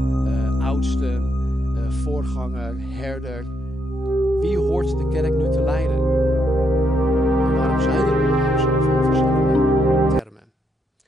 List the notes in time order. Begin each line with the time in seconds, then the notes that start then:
Already playing: C2 C3 D#4 D#6
3.89 G4
4.37 C3 D#3
4.42 C2 G#4
4.77 G4
4.93 A#4
5.37 C4
5.45 C5
5.95 C5
6.47 A#4
8.01 G#4
8.50 G4
9.14 C5
9.55 D4